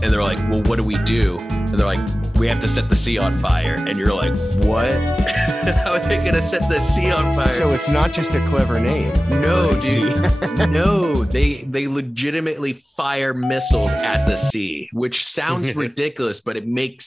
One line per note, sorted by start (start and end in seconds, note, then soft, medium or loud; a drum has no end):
0.08 0.30 F#1 loud
0.08 muted clean electric guitar stroke soft
0.08 kick loud
0.08 closed hi-hat medium
0.08 muted conga medium
0.08 shaker medium
0.23 0.36 A3 medium
0.23 0.37 E4 medium
0.23 0.37 G#4 medium
0.23 closed hi-hat medium
0.23 shaker medium
0.37 0.58 F#1 medium
0.37 0.55 A3 medium
0.37 0.53 E4 medium
0.37 0.52 G#4 medium
0.37 closed hi-hat medium
0.37 muted conga medium
0.37 shaker medium
0.53 muted clean electric guitar stroke medium
0.53 closed hi-hat soft
0.53 shaker medium
0.65 0.86 B1 medium
0.65 kick loud
0.65 snare loud
0.65 high conga medium
0.65 shaker medium
0.81 muted clean electric guitar stroke soft
0.81 closed hi-hat soft
0.81 shaker soft
0.93 1.26 A1 loud
0.93 1.16 A3 medium
0.93 1.09 E4 loud
0.93 1.08 G#4 loud
0.93 closed hi-hat medium
1.09 muted clean electric guitar stroke soft
1.09 closed hi-hat soft
1.09 low conga medium
1.09 shaker soft
1.21 muted clean electric guitar stroke soft
1.21 kick loud
1.21 closed hi-hat medium
1.21 muted conga medium
1.21 shaker medium
1.37 1.48 A3 medium
1.37 1.49 E4 medium
1.37 1.50 G#4 medium
1.37 closed hi-hat soft
1.37 shaker medium
1.50 1.71 F#1 medium
1.50 1.73 A3 medium
1.50 1.66 E4 medium
1.50 1.65 G#4 medium
1.50 closed hi-hat medium
1.50 muted conga soft
1.50 low conga medium
1.50 shaker soft
1.66 muted clean electric guitar stroke soft
1.66 closed hi-hat soft
1.66 shaker medium
1.77 2.00 B1 medium
1.77 muted clean electric guitar stroke soft
1.77 kick medium
1.77 snare loud
1.77 high conga medium
1.77 shaker medium
1.94 2.05 A3 medium
1.94 2.06 E4 medium
1.94 2.07 A4 medium
1.94 closed hi-hat medium
1.94 high conga medium
1.94 shaker soft
2.07 2.28 G#1 medium
2.07 muted clean electric guitar stroke soft
2.07 closed hi-hat medium
2.07 high conga medium
2.22 muted clean electric guitar stroke soft
2.22 closed hi-hat soft
2.22 shaker medium
2.34 2.56 A1 loud
2.34 muted clean electric guitar stroke soft
2.34 kick medium
2.34 closed hi-hat medium
2.34 muted conga soft
2.34 shaker medium
2.50 2.62 B3 medium
2.50 2.63 C#4 medium
2.50 2.64 G#4 medium
2.50 closed hi-hat soft
2.50 shaker soft
2.63 2.85 A1 medium
2.63 2.82 B3 medium
2.63 2.79 C#4 medium
2.63 2.77 G#4 medium
2.63 closed hi-hat medium
2.63 muted conga medium
2.63 shaker medium
2.78 muted clean electric guitar stroke soft
2.78 closed hi-hat soft
2.78 shaker soft
2.92 3.13 G#1 loud
2.92 kick loud
2.92 snare loud
2.92 high conga medium
2.92 shaker medium
3.07 muted clean electric guitar stroke soft
3.07 closed hi-hat soft
3.07 shaker medium
3.19 3.42 B1 medium
3.19 3.42 B3 medium
3.19 3.35 C#4 medium
3.19 3.33 G#4 medium
3.19 open hi-hat medium
3.35 muted clean electric guitar stroke soft
3.35 snare soft
3.35 closed hi-hat soft
3.35 low conga medium
3.35 shaker soft
3.48 3.70 A1 medium
3.48 muted clean electric guitar stroke soft
3.48 kick loud
3.48 closed hi-hat medium
3.48 muted conga medium
3.48 shaker medium
3.64 3.75 B3 medium
3.64 3.76 C#4 medium
3.64 3.76 G#4 medium
3.64 closed hi-hat soft
3.64 shaker soft
3.76 3.99 B3 medium
3.76 3.93 C#4 medium
3.76 3.92 G#4 medium
3.76 closed hi-hat medium
3.76 low conga medium
3.76 shaker soft
3.93 muted clean electric guitar stroke soft
3.93 closed hi-hat soft
3.93 shaker soft
4.05 muted clean electric guitar stroke soft
4.05 kick medium
4.05 snare loud
4.05 high conga medium
4.05 shaker medium
4.10 4.66 B4 medium
4.21 4.31 B1 medium
4.21 4.32 B3 medium
4.21 4.33 C#4 medium
4.21 4.34 A4 medium
4.21 closed hi-hat soft
4.21 shaker soft
4.33 4.45 E1 medium
4.33 muted clean electric guitar stroke soft
4.33 open hi-hat medium
4.33 high conga medium
4.49 4.59 F#1 medium
4.49 muted clean electric guitar stroke soft
4.49 closed hi-hat soft
4.49 shaker medium
4.62 4.83 E1 loud
4.62 6.29 F#4 medium
4.62 5.22 D5 medium
4.62 6.29 F#5 loud
4.62 muted clean electric guitar stroke soft
4.62 kick loud
4.62 closed hi-hat medium
4.62 muted conga medium
4.62 shaker medium
4.78 4.89 D4 medium
4.78 4.90 A4 medium
4.78 4.91 B4 medium
4.78 closed hi-hat medium
4.78 shaker medium
4.90 5.12 E1 medium
4.90 5.09 D4 medium
4.90 5.06 A4 medium
4.90 5.05 B4 medium
4.90 closed hi-hat medium
4.90 muted conga medium
4.90 shaker medium
5.06 muted clean electric guitar stroke soft
5.06 closed hi-hat soft
5.06 shaker medium
5.18 5.66 E5 loud
5.18 kick loud
5.18 snare loud
5.18 high conga medium
5.18 shaker medium
5.35 5.45 A1 medium
5.35 muted clean electric guitar stroke soft
5.35 closed hi-hat soft
5.35 shaker medium
5.47 5.70 D4 medium
5.47 5.64 A4 medium
5.47 5.62 B4 loud
5.47 closed hi-hat medium
5.63 5.73 F#1 medium
5.63 5.77 F#5 medium
5.63 muted clean electric guitar stroke soft
5.63 closed hi-hat soft
5.63 low conga medium
5.63 shaker soft
5.75 6.64 E5 loud
5.75 muted clean electric guitar stroke soft
5.75 kick loud
5.75 closed hi-hat medium
5.75 muted conga medium
5.75 shaker medium
5.92 6.04 D4 medium
5.92 6.04 A4 medium
5.92 6.05 B4 medium
5.92 closed hi-hat soft
5.92 shaker soft
6.03 6.25 E1 medium
6.03 6.27 D4 medium
6.03 6.21 A4 medium
6.03 6.20 B4 medium
6.03 closed hi-hat medium
6.03 low conga medium
6.20 muted clean electric guitar stroke soft
6.20 closed hi-hat soft
6.20 shaker medium
6.31 6.44 E2 loud
6.31 6.55 D4 medium
6.31 6.48 A4 medium
6.31 6.47 B4 loud
6.31 kick medium
6.31 snare loud
6.31 high conga medium
6.31 shaker medium
6.48 muted clean electric guitar stroke soft
6.48 closed hi-hat medium
6.48 shaker medium
6.60 6.72 C#2 medium
6.60 8.79 E4 loud
6.60 8.79 E5 loud
6.60 7.42 G#5 medium
6.60 muted clean electric guitar stroke soft
6.60 closed hi-hat medium
6.60 high conga medium
6.60 shaker soft
6.76 6.87 B1 medium
6.76 6.87 E4 soft
6.76 6.88 G#4 medium
6.76 6.88 B4 medium
6.76 closed hi-hat soft
6.76 shaker medium
6.88 7.10 C#2 loud
6.88 muted clean electric guitar stroke soft
6.88 kick loud
6.88 closed hi-hat medium
6.88 muted conga medium
6.88 shaker medium
7.04 7.15 E4 medium
7.04 7.17 G#4 medium
7.04 7.17 B4 medium
7.04 closed hi-hat medium
7.04 shaker medium
7.16 7.38 C#2 medium
7.16 7.35 E4 medium
7.16 7.33 G#4 medium
7.16 7.31 B4 medium
7.16 closed hi-hat medium
7.16 muted conga medium
7.16 shaker medium
7.32 muted clean electric guitar stroke soft
7.32 closed hi-hat soft
7.32 shaker medium
7.45 kick loud
7.45 snare loud
7.45 high conga medium
7.45 shaker medium
7.61 7.71 E2 medium
7.61 muted clean electric guitar stroke medium
7.61 closed hi-hat soft
7.61 shaker soft
7.73 7.97 E4 loud
7.73 7.90 G#4 loud
7.73 7.88 B4 loud
7.73 closed hi-hat medium
7.89 8.00 C#2 medium
7.89 muted clean electric guitar stroke soft
7.89 closed hi-hat soft
7.89 shaker medium
8.01 muted clean electric guitar stroke soft
8.01 kick loud
8.01 closed hi-hat medium
8.01 muted conga medium
8.01 shaker medium
8.18 8.30 E4 medium
8.18 8.31 G#4 medium
8.18 8.32 B4 medium
8.18 closed hi-hat soft
8.18 shaker medium
8.30 8.52 E2 medium
8.30 8.53 E4 medium
8.30 8.47 G#4 medium
8.30 8.46 B4 medium
8.30 closed hi-hat medium
8.30 muted conga soft
8.30 low conga medium
8.46 muted clean electric guitar stroke soft
8.46 closed hi-hat soft
8.46 shaker medium
8.57 8.87 E2 medium
8.57 muted clean electric guitar stroke soft
8.57 kick medium
8.57 snare loud
8.57 high conga medium
8.57 shaker medium
8.74 8.87 E4 medium
8.74 8.87 G#4 medium
8.74 8.89 C#5 medium
8.74 closed hi-hat medium
8.74 shaker medium
8.87 9.08 D2 medium
8.87 8.95 G#3 medium
8.87 8.95 G#4 medium
8.87 muted clean electric guitar stroke soft
8.87 closed hi-hat medium
8.87 high conga medium
8.87 shaker medium
8.94 9.03 A3 medium
8.94 9.03 A4 medium
9.02 9.10 B3 medium
9.02 9.09 B4 medium
9.02 muted clean electric guitar stroke medium
9.02 closed hi-hat soft
9.02 shaker medium
9.08 9.15 C#4 medium
9.08 9.15 C#5 medium
9.15 9.36 E2 loud
9.15 10.83 D4 medium
9.15 10.82 D5 loud
9.15 muted clean electric guitar stroke soft
9.15 kick loud
9.15 closed hi-hat medium
9.15 muted conga medium
9.15 shaker medium
9.30 9.42 D4 medium
9.30 9.44 A4 medium
9.30 9.45 B4 medium
9.30 closed hi-hat medium
9.30 shaker medium
9.43 9.65 E2 medium
9.43 9.62 D4 medium
9.43 9.60 A4 medium
9.43 9.59 B4 medium
9.43 closed hi-hat medium
9.43 muted conga medium
9.43 shaker medium
9.59 muted clean electric guitar stroke soft
9.59 closed hi-hat medium
9.59 shaker medium
9.71 kick loud
9.71 snare loud
9.71 high conga medium
9.71 shaker medium
9.87 9.98 A2 medium
9.87 muted clean electric guitar stroke medium
9.87 closed hi-hat medium
9.87 shaker soft
9.99 10.24 D4 medium
9.99 10.17 A4 medium
9.99 10.16 B4 medium
9.99 closed hi-hat medium
10.15 10.26 F#2 medium
10.15 muted clean electric guitar stroke soft
10.15 closed hi-hat soft
10.15 low conga medium
10.15 shaker medium
10.28 muted clean electric guitar stroke soft
10.28 kick loud
10.28 closed hi-hat medium
10.28 muted conga medium
10.28 shaker medium
10.45 10.56 D4 medium
10.45 10.57 A4 medium
10.45 10.57 B4 medium
10.45 closed hi-hat soft
10.45 shaker medium
10.56 10.79 E2 medium
10.56 10.80 D4 medium
10.56 10.74 A4 medium
10.56 10.72 B4 loud
10.56 closed hi-hat medium
10.56 muted conga soft
10.56 low conga medium
10.73 muted clean electric guitar stroke soft
10.73 closed hi-hat soft
10.73 shaker medium
10.85 10.97 E3 loud
10.85 muted clean electric guitar stroke soft
10.85 kick medium
10.85 snare loud
10.85 high conga medium
10.85 shaker medium
11.02 11.14 D4 medium
11.02 11.15 A4 medium
11.02 11.15 C#5 medium
11.02 closed hi-hat medium
11.02 shaker soft
11.14 11.26 C#2 medium
11.14 muted clean electric guitar stroke medium
11.14 closed hi-hat medium
11.14 high conga medium
11.14 shaker medium
11.30 11.39 B1 medium
11.30 muted clean electric guitar stroke soft
11.30 closed hi-hat soft
11.30 shaker soft
11.43 kick loud
11.43 crash medium
13.43 13.72 F#5 loud
13.71 13.91 C#2 loud
13.71 14.50 C#4 medium
13.71 14.50 C#5 loud
13.71 14.50 E5 loud
13.71 muted clean electric guitar stroke soft
13.71 kick loud
13.71 crash medium
13.71 shaker medium
13.86 13.97 B3 medium
13.86 13.98 E4 medium
13.86 13.99 G#4 medium
13.86 closed hi-hat medium
13.86 shaker medium
13.98 14.17 B3 medium
13.98 14.14 E4 medium
13.98 14.13 G#4 medium
13.98 closed hi-hat medium
13.98 shaker medium
14.14 14.24 C#2 medium
14.14 muted clean electric guitar stroke soft
14.14 closed hi-hat soft
14.14 shaker medium
14.27 kick loud
14.27 snare loud
14.27 shaker medium
14.42 14.50 C#3 medium
14.42 muted clean electric guitar stroke soft
14.42 closed hi-hat soft
14.42 shaker medium